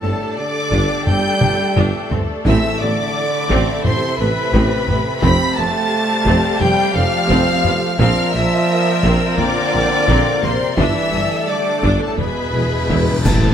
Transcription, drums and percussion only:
0.72 taiko medium
1.07 taiko low-mid medium
1.41 taiko mid medium
1.77 taiko low-mid loud
2.12 taiko low medium
2.46 taiko loud
3.50 taiko medium
3.85 taiko low-mid medium
4.53 taiko medium
4.88 taiko low-mid medium
5.22 taiko loud
6.26 taiko medium
6.61 taiko low-mid medium
7.30 taiko medium
7.65 taiko low-mid medium
7.99 taiko loud
9.03 taiko medium
9.38 taiko low-mid medium
10.08 taiko loud
10.43 taiko low-mid medium
10.78 taiko loud
11.83 taiko medium
12.18 taiko low-mid medium
12.90 taiko medium
13.25 concert bass drum medium
13.25 taiko loud
13.25 crash medium

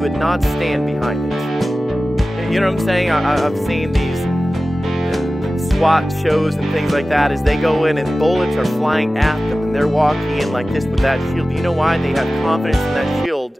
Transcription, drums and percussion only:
0.43 kick loud
0.43 closed hi-hat medium
1.03 closed hi-hat medium
1.61 snare medium
1.61 closed hi-hat medium
2.19 kick loud
2.19 closed hi-hat medium
2.78 closed hi-hat medium
3.36 snare medium
3.36 closed hi-hat medium
3.95 kick loud
3.95 closed hi-hat medium
4.55 closed hi-hat medium
5.13 snare medium
5.13 closed hi-hat medium
5.71 kick loud
5.71 closed hi-hat medium
6.30 closed hi-hat medium
6.88 snare medium
6.88 closed hi-hat medium
7.47 kick medium
7.47 closed hi-hat medium
8.05 closed hi-hat medium
8.64 snare medium
8.64 closed hi-hat medium
9.22 kick loud
9.22 closed hi-hat medium
9.81 closed hi-hat medium
10.39 snare medium
10.39 closed hi-hat medium
10.98 kick loud
10.98 closed hi-hat medium
11.56 closed hi-hat medium
12.15 snare medium
12.15 closed hi-hat medium
12.73 kick loud
12.73 crash loud

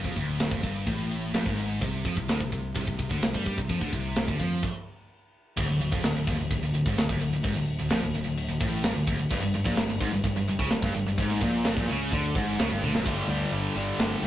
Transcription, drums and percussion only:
0.04 kick medium
0.16 kick medium
0.16 ride medium
0.40 snare loud
0.40 ride loud
0.51 kick loud
0.63 kick medium
0.63 ride medium
0.87 kick loud
0.87 ride medium
1.11 ride medium
1.34 snare loud
1.34 ride loud
1.46 kick loud
1.57 ride medium
1.81 kick loud
1.81 ride loud
2.05 kick medium
2.05 ride medium
2.17 kick medium
2.29 snare loud
2.29 ride medium
2.41 kick loud
2.52 kick medium
2.52 ride medium
2.75 kick loud
2.75 ride medium
2.87 kick medium
2.99 kick medium
2.99 ride medium
3.11 kick medium
3.22 snare loud
3.22 ride medium
3.34 kick loud
3.46 kick medium
3.46 ride medium
3.58 kick medium
3.69 kick loud
3.69 ride medium
3.81 kick medium
3.92 kick medium
3.92 ride medium
4.16 snare loud
4.16 ride medium
4.28 kick loud
4.39 kick medium
4.39 ride medium
4.63 kick loud
4.63 crash medium
5.57 kick loud
5.57 crash loud
5.57 crash medium
5.81 crash medium
5.92 kick loud
6.04 snare loud
6.04 crash medium
6.27 kick loud
6.27 crash medium
6.50 kick medium
6.50 crash medium
6.74 crash medium
6.86 kick loud
6.98 snare loud
6.98 crash medium
7.09 kick loud
7.21 crash medium
7.44 kick loud
7.44 crash medium
7.68 crash medium
7.90 snare loud
7.90 crash medium
8.14 crash medium
8.37 crash medium
8.61 kick loud
8.61 crash medium
8.84 snare loud
8.84 crash medium
9.07 kick loud
9.07 crash medium
9.30 kick loud
9.30 crash loud
9.54 crash medium
9.66 kick loud
9.77 snare loud
9.77 crash medium
10.00 kick loud
10.00 crash medium
10.23 kick medium
10.23 crash medium
10.48 crash medium
10.59 kick loud
10.70 snare loud
10.70 crash medium
10.82 kick loud
10.94 crash medium
11.18 kick loud
11.18 crash medium
11.31 snare soft
11.41 kick loud
11.41 crash medium
11.65 snare loud
11.65 crash medium
11.77 kick loud
11.89 crash medium
12.12 kick loud
12.12 crash medium
12.35 kick loud
12.35 crash medium
12.59 snare loud
12.59 crash medium
12.83 high tom medium
12.95 snare medium
13.06 kick loud
13.06 crash loud
13.29 open hi-hat medium
13.53 open hi-hat medium
13.76 open hi-hat medium
13.99 snare loud
13.99 open hi-hat medium
14.23 snare soft
14.23 open hi-hat medium

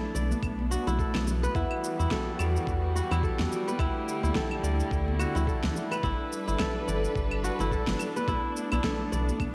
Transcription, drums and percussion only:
0.15 low conga medium
0.15 shaker medium
0.31 high conga medium
0.31 shaker soft
0.43 kick loud
0.43 claves medium
0.43 shaker soft
0.59 high conga medium
0.71 high conga medium
0.71 shaker medium
0.87 muted conga medium
0.87 low conga medium
0.87 shaker soft
0.99 kick loud
0.99 shaker soft
1.15 snare medium
1.15 muted conga soft
1.15 claves medium
1.27 low conga medium
1.27 shaker medium
1.44 shaker soft
1.55 kick loud
1.55 muted conga soft
1.55 shaker soft
1.71 claves medium
1.84 shaker medium
2.00 shaker soft
2.11 kick loud
2.11 snare medium
2.11 shaker soft
2.39 low conga medium
2.39 claves medium
2.39 shaker medium
2.56 shaker soft
2.67 kick loud
2.67 shaker soft
2.96 shaker medium
3.11 low conga medium
3.11 claves medium
3.11 shaker soft
3.23 kick loud
3.23 shaker soft
3.39 snare medium
3.39 high conga soft
3.52 muted conga soft
3.52 shaker medium
3.68 high conga medium
3.68 shaker soft
3.79 kick loud
3.79 muted conga medium
3.79 claves medium
3.79 shaker soft
4.08 shaker medium
4.23 high conga medium
4.23 shaker soft
4.35 kick medium
4.35 snare medium
4.35 shaker soft
4.51 claves medium
4.64 shaker medium
4.80 shaker soft
4.91 kick medium
4.91 shaker soft
5.08 high conga medium
5.20 high conga medium
5.20 claves medium
5.20 shaker medium
5.35 muted conga soft
5.35 low conga medium
5.35 shaker soft
5.47 kick medium
5.47 shaker soft
5.63 snare medium
5.63 muted conga soft
5.74 low conga medium
5.74 shaker medium
5.92 claves medium
5.92 shaker soft
6.03 kick loud
6.03 muted conga medium
6.03 shaker soft
6.32 shaker medium
6.48 shaker soft
6.59 kick loud
6.59 snare medium
6.59 claves medium
6.59 shaker soft
6.88 low conga medium
6.88 shaker medium
7.05 shaker soft
7.15 kick loud
7.15 shaker soft
7.31 claves medium
7.44 shaker medium
7.59 low conga medium
7.59 shaker soft
7.72 kick medium
7.72 shaker soft
7.87 snare medium
7.87 high conga soft
7.99 muted conga soft
7.99 claves medium
7.99 shaker medium
8.16 high conga medium
8.16 shaker soft
8.28 kick loud
8.28 muted conga medium
8.28 shaker soft
8.57 shaker medium
8.72 high conga medium
8.72 claves medium
8.72 shaker soft
8.84 kick medium
8.84 snare medium
8.84 shaker soft
9.13 low conga medium
9.13 shaker medium
9.29 high conga medium
9.29 shaker soft
9.40 kick medium
9.40 muted conga soft
9.40 claves medium
9.40 shaker soft

